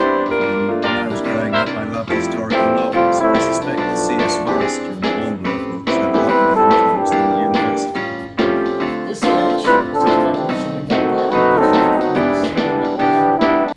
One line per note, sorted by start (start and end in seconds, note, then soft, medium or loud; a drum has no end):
0.00 0.22 G1 medium
0.00 0.28 C3 medium
0.00 0.28 E3 medium
0.00 0.24 G3 medium
0.00 0.40 G3 medium
0.00 0.40 B3 soft
0.00 0.28 B3 medium
0.00 0.24 D4 medium
0.00 0.41 D4 soft
0.00 0.28 D4 medium
0.00 0.24 E4 medium
0.00 0.41 E4 medium
0.00 0.24 C5 medium
0.26 0.39 G#1 medium
0.26 0.69 G3 medium
0.26 0.69 D4 medium
0.26 0.70 F4 medium
0.26 0.69 A#4 medium
0.26 open hi-hat soft
0.40 1.05 G1 medium
0.40 0.69 G2 soft
0.40 0.70 F3 soft
0.40 0.70 A#3 soft
0.40 0.71 D4 soft
0.40 open hi-hat soft
0.68 0.81 A3 medium
0.68 0.81 A#3 medium
0.68 0.81 D4 medium
0.68 0.81 F4 medium
0.82 1.11 G2 medium
0.82 1.12 F3 medium
0.82 1.12 A#3 medium
0.82 1.12 D4 medium
0.82 1.01 F4 medium
0.82 1.01 G4 medium
0.82 1.01 A#4 medium
0.82 1.01 D5 medium
0.82 closed hi-hat soft
1.10 1.23 B1 medium
1.10 1.64 G3 medium
1.10 1.64 A#3 soft
1.10 1.64 D4 medium
1.10 1.64 E4 medium
1.10 open hi-hat soft
1.23 2.04 C2 medium
1.23 1.53 C3 medium
1.23 1.54 E3 medium
1.23 1.54 A#3 medium
1.23 1.54 D4 medium
1.23 open hi-hat soft
1.52 1.62 E4 medium
1.52 1.62 A#4 medium
1.52 1.62 C5 medium
1.52 1.62 E5 medium
1.66 1.95 C3 medium
1.66 1.95 E3 medium
1.66 1.96 A#3 medium
1.66 1.96 D4 medium
1.66 closed hi-hat medium
1.94 open hi-hat soft
2.07 2.88 F2 medium
2.07 2.38 F3 medium
2.07 2.34 F3 medium
2.07 2.34 G3 medium
2.07 2.38 A3 medium
2.07 2.34 A3 soft
2.07 2.38 E4 medium
2.07 open hi-hat soft
2.11 2.35 C4 medium
2.11 2.34 E4 medium
2.11 2.39 G4 medium
2.50 2.90 E3 medium
2.50 2.80 F3 medium
2.50 2.90 G3 medium
2.50 2.80 A3 medium
2.50 2.91 A3 medium
2.50 2.91 C4 medium
2.50 2.80 E4 medium
2.50 2.81 G4 medium
2.50 snare medium
2.50 closed hi-hat medium
2.77 open hi-hat soft
2.92 3.31 C2 medium
2.92 3.22 F3 soft
2.92 3.19 G3 medium
2.92 3.22 A3 medium
2.92 3.19 A3 medium
2.92 3.19 C4 medium
2.92 3.22 E4 medium
2.92 3.19 F4 loud
2.92 3.22 G4 medium
2.92 open hi-hat soft
3.21 3.59 G3 medium
3.21 3.59 A3 medium
3.21 3.59 C4 medium
3.21 3.59 E4 loud
3.34 3.74 C2 medium
3.34 3.63 F3 medium
3.34 3.63 A3 medium
3.34 3.64 E4 medium
3.34 3.64 G4 medium
3.34 snare medium
3.34 closed hi-hat medium
3.62 4.61 F3 medium
3.62 4.61 A3 medium
3.62 4.61 B3 medium
3.62 4.88 D4 medium
3.62 open hi-hat soft
3.77 4.57 B1 medium
3.77 4.06 B2 soft
3.77 4.06 F3 soft
3.77 4.06 A3 medium
3.77 4.06 D4 medium
3.77 open hi-hat soft
4.18 4.47 B2 medium
4.18 4.47 F3 medium
4.18 4.48 A3 medium
4.18 4.48 D4 medium
4.18 snare medium
4.18 closed hi-hat medium
4.47 4.60 E3 medium
4.47 4.59 G#3 medium
4.47 4.59 C4 medium
4.47 4.60 D4 medium
4.47 4.60 G4 medium
4.47 open hi-hat soft
4.60 5.40 E2 medium
4.60 4.89 E3 medium
4.60 4.89 C4 medium
4.60 4.90 D4 medium
4.60 4.90 G#4 medium
4.60 open hi-hat soft
5.02 5.31 E3 medium
5.02 5.31 C4 medium
5.02 5.32 D4 medium
5.02 5.32 G#4 medium
5.02 snare medium
5.02 closed hi-hat medium
5.44 6.24 A1 medium
5.44 5.73 A3 medium
5.44 5.74 C4 medium
5.44 5.74 G4 medium
5.44 5.74 B4 medium
5.44 open hi-hat soft
5.87 6.27 G3 medium
5.87 6.15 A3 medium
5.87 6.26 B3 medium
5.87 6.15 C4 medium
5.87 6.27 C4 medium
5.87 6.26 E4 medium
5.87 6.16 G4 medium
5.87 6.16 B4 medium
5.87 snare medium
5.87 closed hi-hat medium
6.13 6.27 E3 medium
6.13 6.27 A3 medium
6.13 6.27 B3 medium
6.13 6.27 C4 medium
6.13 6.27 G4 medium
6.13 snare soft
6.13 open hi-hat soft
6.27 6.93 E2 medium
6.27 6.55 G3 medium
6.27 6.57 A3 medium
6.27 6.55 C4 loud
6.27 6.58 C4 medium
6.27 6.56 E4 medium
6.27 6.58 G4 medium
6.27 6.56 B4 loud
6.27 6.58 B4 medium
6.27 open hi-hat soft
6.56 6.95 G3 medium
6.56 6.95 C4 medium
6.56 6.95 E4 medium
6.56 6.95 A4 loud
6.70 6.99 A3 medium
6.70 7.00 C4 medium
6.70 6.99 G4 medium
6.70 7.00 B4 medium
6.70 snare medium
6.70 closed hi-hat medium
6.97 7.96 E3 medium
6.97 7.96 A#3 medium
6.97 7.96 D4 medium
6.97 8.23 G4 medium
6.97 muted upright bass stroke soft
7.11 7.77 E2 loud
7.11 7.40 E3 medium
7.11 7.41 A#3 medium
7.11 7.41 D4 medium
7.11 7.41 G4 medium
7.11 open hi-hat soft
7.53 7.83 E3 medium
7.53 7.83 A#3 medium
7.53 7.84 D4 medium
7.53 7.84 G4 medium
7.53 snare medium
7.53 closed hi-hat medium
7.81 muted upright bass stroke soft
7.95 8.75 A1 medium
7.95 8.24 A2 medium
7.95 8.24 G3 medium
7.95 8.25 C#4 medium
7.95 8.25 F4 medium
7.95 open hi-hat soft
8.37 8.66 A2 medium
8.37 8.80 F3 medium
8.37 8.67 G3 medium
8.37 8.80 A3 medium
8.37 8.81 C4 medium
8.37 8.67 C#4 medium
8.37 8.81 C#4 medium
8.37 8.67 F4 medium
8.37 8.81 G4 medium
8.37 snare medium
8.37 closed hi-hat medium
8.66 open hi-hat soft
8.80 9.60 D2 loud
8.80 9.09 D3 medium
8.80 9.09 A3 medium
8.80 9.10 C4 medium
8.80 9.10 F4 medium
8.80 open hi-hat soft
9.22 9.50 D3 medium
9.22 9.51 A3 medium
9.22 9.61 A3 medium
9.22 9.61 C4 medium
9.22 9.51 C4 medium
9.22 9.61 D4 medium
9.22 9.61 F4 medium
9.22 9.51 F4 medium
9.22 snare medium
9.22 closed hi-hat medium
9.50 open hi-hat soft
9.64 10.29 A2 medium
9.64 9.93 D3 medium
9.64 9.78 G3 medium
9.64 9.93 A3 soft
9.64 9.93 C4 medium
9.64 9.78 C4 medium
9.64 9.78 E4 medium
9.64 9.94 F4 medium
9.64 9.79 B4 loud
9.64 open hi-hat soft
9.94 10.32 F3 medium
9.94 10.32 C4 medium
9.94 10.32 D4 medium
9.94 10.32 A4 loud
10.06 10.35 D3 medium
10.06 10.48 F3 medium
10.06 10.35 A3 medium
10.06 10.48 A3 soft
10.06 10.35 C4 medium
10.06 10.49 C4 medium
10.06 10.49 D4 medium
10.06 10.49 E4 medium
10.06 10.35 F4 medium
10.06 snare medium
10.06 closed hi-hat medium
10.34 10.47 C2 medium
10.34 10.49 E3 medium
10.34 10.49 A3 medium
10.34 10.49 C4 medium
10.34 10.49 G4 medium
10.34 open hi-hat soft
10.49 11.13 B1 loud
10.49 10.77 B2 medium
10.49 10.77 A3 medium
10.49 10.78 C4 medium
10.49 10.78 D#4 medium
10.49 open hi-hat soft
10.89 11.19 B2 medium
10.89 11.28 D#3 medium
10.89 11.28 A3 medium
10.89 11.19 A3 medium
10.89 11.29 C4 medium
10.89 11.20 C4 medium
10.89 11.20 D#4 medium
10.89 11.28 F#4 medium
10.89 snare medium
10.89 closed hi-hat medium
11.18 muted upright bass stroke soft
11.18 open hi-hat soft
11.30 12.12 F#1 medium
11.30 11.61 B2 medium
11.30 11.58 A3 medium
11.30 11.61 A3 medium
11.30 11.57 D#4 loud
11.30 11.58 F#4 loud
11.30 11.58 B4 loud
11.30 open hi-hat soft
11.35 11.62 C4 medium
11.35 11.62 D#4 medium
11.57 12.00 F#3 medium
11.57 12.13 F#3 medium
11.57 12.13 A3 medium
11.57 12.13 B3 medium
11.57 11.99 C4 medium
11.57 12.14 C4 medium
11.57 12.01 D#4 medium
11.57 12.00 A4 loud
11.62 12.14 D#4 medium
11.73 12.03 B2 medium
11.73 12.03 A3 medium
11.73 12.03 C4 medium
11.73 snare medium
11.73 closed hi-hat medium
11.77 12.04 D#4 medium
12.00 12.15 D#3 medium
12.00 12.15 A3 medium
12.00 12.15 C4 medium
12.00 12.15 F#4 medium
12.00 open hi-hat soft
12.15 12.96 E1 loud
12.15 12.44 E3 medium
12.15 12.40 E3 medium
12.15 12.40 G3 medium
12.15 12.44 B3 medium
12.15 12.40 B3 medium
12.15 12.40 D4 medium
12.15 12.45 D4 medium
12.15 12.41 E4 medium
12.15 12.45 G4 medium
12.15 open hi-hat soft
12.43 snare medium
12.55 12.95 E3 medium
12.55 12.85 E3 medium
12.55 12.95 G3 medium
12.55 12.95 B3 medium
12.55 12.86 B3 medium
12.55 12.95 D4 medium
12.55 12.86 D4 medium
12.55 12.86 G4 medium
12.55 snare medium
12.55 closed hi-hat medium
12.84 open hi-hat soft
12.96 13.38 B1 medium
12.96 13.39 E3 loud
12.96 13.28 E3 medium
12.96 13.37 B3 medium
12.96 13.28 B3 medium
12.96 13.38 D4 medium
12.96 13.40 G4 loud
12.96 open hi-hat soft
13.01 13.29 D4 medium
13.01 13.29 G4 medium
13.38 13.72 D2 medium
13.38 13.70 E3 medium
13.38 13.65 G3 medium
13.38 13.65 B3 medium
13.38 13.71 B3 medium
13.38 13.66 D4 medium
13.38 13.65 E4 loud
13.38 snare medium
13.38 closed hi-hat medium
13.43 13.71 D4 medium
13.43 13.71 G4 medium
13.66 13.72 F3 medium
13.66 13.72 A3 medium
13.66 13.72 B3 medium
13.66 13.72 D4 medium
13.66 open hi-hat soft